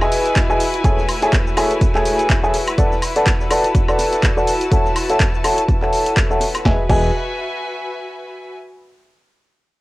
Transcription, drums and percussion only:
0.01 snare, cabasa, high woodblock
0.12 open hi-hat, cabasa
0.26 closed hi-hat, cabasa
0.36 kick, snare, clap, closed hi-hat, cabasa
0.50 cabasa
0.60 open hi-hat, cabasa
0.74 closed hi-hat, cabasa
0.84 kick, closed hi-hat, cabasa
0.99 snare, cabasa
1.08 open hi-hat, cabasa, high woodblock, shaker
1.22 closed hi-hat, cabasa
1.33 kick, snare, clap, closed hi-hat, cabasa
1.47 cabasa
1.57 snare, open hi-hat, cabasa, high woodblock
1.71 closed hi-hat, cabasa
1.81 kick, closed hi-hat, cabasa
1.95 snare, clap, cabasa
2.05 open hi-hat, cabasa
2.19 closed hi-hat, cabasa
2.30 kick, snare, clap, closed hi-hat, cabasa
2.44 cabasa
2.54 snare, open hi-hat, cabasa
2.68 closed hi-hat, cabasa, high woodblock
2.78 kick, closed hi-hat, cabasa
2.92 snare, cabasa
3.02 open hi-hat, cabasa, high woodblock
3.16 snare, closed hi-hat, cabasa
3.26 kick, snare, clap, closed hi-hat, cabasa
3.40 snare, cabasa
3.51 open hi-hat, cabasa, high woodblock
3.64 closed hi-hat, cabasa
3.75 kick, closed hi-hat, cabasa
3.89 snare, cabasa, high woodblock
3.99 snare, open hi-hat, cabasa
4.12 snare, closed hi-hat, cabasa
4.23 kick, clap, closed hi-hat, cabasa
4.37 cabasa
4.47 open hi-hat, cabasa
4.61 closed hi-hat, cabasa
4.72 kick, closed hi-hat, cabasa
4.85 snare, cabasa
4.96 open hi-hat, cabasa, high woodblock
5.10 closed hi-hat, cabasa
5.20 kick, snare, clap, closed hi-hat, cabasa
5.34 cabasa
5.44 snare, open hi-hat, cabasa, high woodblock
5.58 closed hi-hat, cabasa
5.68 kick, closed hi-hat, cabasa
5.82 snare, clap, cabasa
5.93 open hi-hat, cabasa
6.06 closed hi-hat, cabasa
6.17 kick, snare, clap, closed hi-hat, cabasa
6.31 cabasa
6.40 snare, open hi-hat, cabasa
6.55 snare, closed hi-hat, cabasa, high woodblock
6.65 kick, snare
6.89 kick, crash

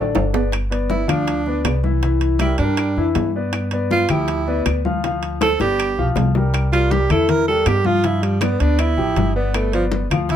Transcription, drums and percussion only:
0.15 high bongo, high conga, high timbale
0.34 low bongo, low timbale
0.52 high bongo, high conga, high timbale, claves
0.71 high bongo, high conga, high timbale
0.90 high bongo, high conga
1.09 high bongo, high conga, low conga, high timbale, claves
1.27 high bongo, high conga, high timbale
1.46 high bongo, high conga
1.65 high bongo, low bongo, high conga, high timbale, low timbale, claves
1.84 high conga
2.03 high bongo, high timbale
2.21 high bongo, high conga, high timbale
2.39 high bongo, high conga, high timbale, claves
2.58 high bongo, high timbale
2.77 high bongo, high conga, high timbale, claves
2.97 high bongo, high conga
3.15 high bongo, low bongo, high conga, high timbale, low timbale
3.53 high bongo, high conga, high timbale, claves
3.71 high bongo, high conga, high timbale
3.91 high bongo, high conga
4.09 high bongo, high conga, low conga, high timbale, claves
4.28 high bongo, high conga, high timbale
4.47 high bongo, high conga
4.66 high bongo, low bongo, high conga, high timbale, claves
4.85 high conga
5.03 high bongo, high conga, high timbale
5.23 high bongo, high conga, high timbale
5.41 high bongo, high conga, high timbale, claves
5.60 high bongo, high timbale
5.79 high conga, high timbale, claves
5.98 high conga
6.16 low bongo, high conga, high timbale, low timbale
6.35 low bongo, high conga
6.54 high bongo, high conga, high timbale, claves
6.73 high bongo, high conga, high timbale
6.91 high bongo, high conga
7.10 high bongo, high conga, low conga, high timbale, claves
7.29 high bongo, high conga, low conga, high timbale
7.47 high bongo, high conga
7.66 high bongo, low bongo, high conga, high timbale, low timbale, claves
7.85 high conga
8.04 high bongo, high timbale
8.23 high bongo, high conga, high timbale
8.41 high bongo, high conga, high timbale, claves
8.60 high bongo, high timbale
8.79 high bongo, high conga, high timbale, claves
8.98 high bongo, high conga
9.16 high bongo, low bongo, high conga, high timbale
9.54 high bongo, high conga, high timbale, claves
9.73 high bongo, high conga, high timbale
9.91 high bongo, high conga
10.11 high bongo, high conga, low conga, high timbale, claves
10.29 high bongo, high conga, low conga, high timbale

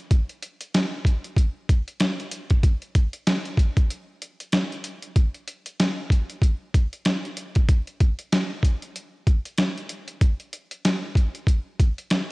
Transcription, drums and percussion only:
0.11 kick, closed hi-hat
0.29 closed hi-hat
0.42 closed hi-hat
0.61 closed hi-hat
0.74 snare, closed hi-hat
1.05 kick, closed hi-hat
1.24 closed hi-hat
1.36 kick, closed hi-hat
1.69 kick, closed hi-hat
1.88 closed hi-hat
2.00 snare, closed hi-hat
2.20 closed hi-hat
2.32 closed hi-hat
2.50 kick, closed hi-hat
2.63 kick, closed hi-hat
2.82 closed hi-hat
2.95 kick, closed hi-hat
3.13 closed hi-hat
3.27 snare, closed hi-hat
3.46 closed hi-hat
3.57 kick, closed hi-hat
3.77 kick, closed hi-hat
3.90 closed hi-hat
4.22 closed hi-hat
4.40 closed hi-hat
4.52 snare, closed hi-hat
4.72 closed hi-hat
4.84 closed hi-hat
5.02 closed hi-hat
5.16 kick, closed hi-hat
5.35 closed hi-hat
5.48 closed hi-hat
5.66 closed hi-hat
5.80 snare, closed hi-hat
6.10 kick, closed hi-hat
6.30 closed hi-hat
6.42 kick, closed hi-hat
6.74 kick, closed hi-hat
6.93 closed hi-hat
7.05 snare, closed hi-hat
7.25 closed hi-hat
7.37 closed hi-hat
7.55 kick, closed hi-hat
7.69 kick, closed hi-hat
7.87 closed hi-hat
8.00 kick, closed hi-hat
8.19 closed hi-hat
8.32 snare, closed hi-hat
8.63 kick, closed hi-hat
8.82 closed hi-hat
8.96 closed hi-hat
9.27 kick, closed hi-hat
9.45 closed hi-hat
9.58 snare, closed hi-hat
9.78 closed hi-hat
9.89 closed hi-hat
10.08 closed hi-hat
10.21 kick, closed hi-hat
10.40 closed hi-hat
10.53 closed hi-hat
10.71 closed hi-hat
10.85 snare, closed hi-hat
11.15 kick, closed hi-hat
11.35 closed hi-hat
11.47 kick, closed hi-hat
11.80 kick, closed hi-hat
11.98 closed hi-hat
12.10 snare, closed hi-hat

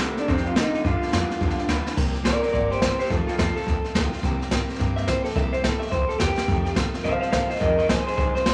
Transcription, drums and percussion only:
0.17 snare
0.28 kick, snare
0.37 snare
0.46 snare
0.56 snare, hi-hat pedal
0.74 snare
0.85 kick, snare
1.02 snare
1.08 snare
1.13 snare, hi-hat pedal
1.30 snare
1.40 kick, snare
1.50 snare
1.58 snare
1.69 snare, hi-hat pedal
1.87 snare
1.97 kick, snare, crash
2.15 snare
2.25 kick, snare, hi-hat pedal
2.43 snare
2.48 snare
2.54 kick, snare
2.72 snare
2.82 kick, snare, hi-hat pedal
3.00 snare
3.05 snare
3.10 kick, snare
3.28 snare
3.39 kick, snare, hi-hat pedal
3.57 snare
3.62 snare
3.67 kick, snare
3.84 snare
3.95 kick, snare, hi-hat pedal
4.13 snare
4.18 snare
4.23 kick, snare
4.41 snare
4.51 kick, snare, hi-hat pedal
4.69 snare
4.74 snare
4.79 kick, snare
4.97 snare
5.08 kick, snare, hi-hat pedal
5.25 snare
5.30 snare
5.36 kick, snare
5.53 snare
5.64 kick, snare, hi-hat pedal
5.82 snare
5.87 snare
5.91 kick, snare
6.10 snare
6.20 kick, snare, hi-hat pedal
6.38 snare
6.48 kick, snare
6.66 snare
6.76 kick, snare, hi-hat pedal
6.94 snare
6.99 snare
7.05 kick, snare
7.22 snare
7.33 kick, snare, hi-hat pedal
7.50 snare
7.56 snare
7.61 kick, snare
7.79 snare
7.89 kick, snare, hi-hat pedal
8.07 snare
8.13 snare
8.18 kick, snare
8.36 snare
8.46 kick, snare, hi-hat pedal

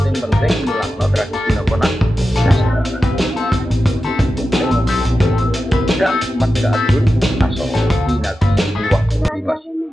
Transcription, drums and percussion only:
0.14 closed hi-hat
0.32 kick, closed hi-hat
0.48 snare, closed hi-hat
0.66 closed hi-hat
0.82 closed hi-hat
1.01 closed hi-hat
1.15 closed hi-hat
1.33 closed hi-hat
1.50 kick, closed hi-hat
1.67 kick, closed hi-hat
1.82 snare, closed hi-hat
2.01 kick
2.17 open hi-hat
2.35 snare, closed hi-hat
2.51 kick, closed hi-hat
2.85 closed hi-hat
3.02 kick, closed hi-hat
3.18 snare, closed hi-hat
3.37 closed hi-hat
3.52 kick, closed hi-hat
3.71 closed hi-hat
3.86 kick, closed hi-hat
4.03 closed hi-hat
4.19 kick, closed hi-hat
4.37 closed hi-hat
4.52 snare, closed hi-hat
4.71 closed hi-hat
4.87 open hi-hat
5.05 closed hi-hat
5.20 kick, closed hi-hat
5.38 closed hi-hat
5.54 closed hi-hat
5.71 kick, closed hi-hat
5.87 snare, closed hi-hat
6.06 closed hi-hat
6.21 closed hi-hat
6.40 closed hi-hat
6.55 closed hi-hat
6.73 closed hi-hat
6.89 kick, closed hi-hat
7.06 kick, closed hi-hat
7.21 snare, closed hi-hat
7.41 kick
7.56 open hi-hat
7.75 snare, closed hi-hat
7.90 kick, closed hi-hat
8.08 closed hi-hat
8.23 closed hi-hat
8.41 kick, closed hi-hat
8.57 snare, closed hi-hat
8.91 kick, closed hi-hat
9.10 closed hi-hat
9.25 kick, closed hi-hat

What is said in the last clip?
Sing penting ngilangno tradisi napa nas. Sing penting gak matka adhun nasara fi nabi mi wahkum bimas.